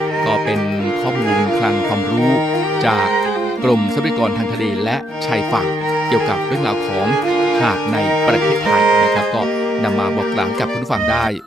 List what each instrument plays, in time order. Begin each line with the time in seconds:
Already playing: viola D#3, violin A#4 G5
0.09 violin G4 D#5, cello A#4
0.46 cello G#4
0.56 cello G4
0.79 viola D3, cello F4, violin A#4 F5
1.15 cello G4
1.26 cello G#4
1.49 cello F4, violin F5
1.84 cello D#4
1.94 cello D4
2.17 viola D#3, cello D#4, violin A#4 G5
2.54 cello F4
2.64 cello G4
2.87 viola G#3, cello A#4, violin C5
3.25 cello G#4
3.36 cello F4
3.61 viola A#3, cello D4, violin A#4 F5
5.10 viola D#3, cello D#4, violin A#4 G5
5.48 cello F4
5.59 cello G4
5.83 cello A#4, violin A#4 G5
6.20 cello G#4
6.31 cello G4
6.55 viola D3, cello F4, violin A#4 G#5
6.91 cello G4
7.02 cello G#4
7.25 cello F4, violin A#4 G#5
7.60 cello D#4
7.71 cello D4
7.94 viola D#3, cello D#4, violin A#4 G5
8.29 cello F4, violin F5
8.41 cello G4
8.65 viola G#3, cello A#4, violin C5 D#5
9.16 cello G#4
9.41 viola A#3, cello G4, violin A#4 D#5
10.18 violin A#4 D5
10.57 violin C5
10.69 violin D5
10.93 cello D#2, viola D#5, violin D#5
11.17 violin G5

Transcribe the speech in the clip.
ก็เป็นข้อมูลคลังความรู้จากกรมทรัพยากรทางทะเลและชายฝั่งเกี่ยวกับเรื่องราวของหาดในประเทศไทยนะครับ ก็นำมาบอกกล่าวกับคุณผู้ฟังได้